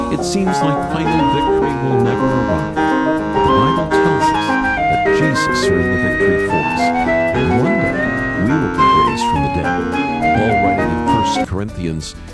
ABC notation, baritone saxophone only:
X:1
M:4/4
L:1/8
Q:1/4=210
K:Ab
V:1 name="Baritone saxophone" clef=bass
B,, z2 D,3 E,2- | E,3 B,,3 A,,2- | A,,3 E,3 A,,2- | A,,3 E,3 A,,2- |
A,, z2 E,3 _C,2- | _C,3 G,,3 _F,,2- | _F,,3 =B,,3 C,2- | C,3 F,,3 B,,2- |
B,, z2 F,,3 E,,2- | E,,3 B,,3 A,,2 |]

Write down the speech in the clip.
it seems like final victory will never arrive, but the Bible tells us that Jesus earned the victory for us, and one day we will be raised from the dead. Paul writing in 1 Corinthians,